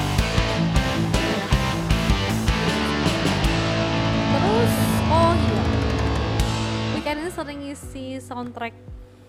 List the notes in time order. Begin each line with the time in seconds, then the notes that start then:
Already playing: G1 G2 D3 G3
0.17 A1 A2 E3 A3, kick, crash
0.37 A1 A2 E3 A3, kick
0.47 snare
0.56 A1 A2 E3
0.75 C2 C3 G3 C4, kick, open hi-hat
0.95 A1 A2 E3
1.14 A1 A2 E3 A3, kick, snare, open hi-hat
1.32 muted distorted electric guitar stroke, muted overdriven electric guitar stroke, muted picked electric bass stroke
1.51 C2 C3 G3 C4, kick, open hi-hat
1.71 A1 A2 E3
1.90 A1 A2 E3 A3, kick, open hi-hat
2.09 G2 G3 D4 G4, kick
2.29 A1 A2 E3, open hi-hat
2.47 A1 A2 E3 A3, kick
2.67 D2 D3 A3 D4, snare
3.04 A1 A2 E3 A3, snare
3.24 G1 G2 D3 G3, snare
3.43 A1 A2 E3 A3, kick, crash
3.64 high tom
3.71 high tom
3.80 high tom
3.88 high tom
3.97 high tom
4.05 high tom
4.13 high tom
4.22 high tom
4.30 mid tom
4.38 mid tom
4.47 mid tom
4.55 mid tom
4.64 mid tom
4.72 mid tom
4.80 mid tom
4.89 mid tom
4.97 mid tom
5.06 mid tom
5.15 mid tom
5.23 mid tom
5.31 mid tom
5.40 mid tom
5.48 mid tom
5.57 mid tom
5.65 floor tom
5.73 floor tom
5.82 floor tom
5.90 floor tom
5.99 floor tom
6.07 floor tom
6.16 floor tom
6.40 kick, crash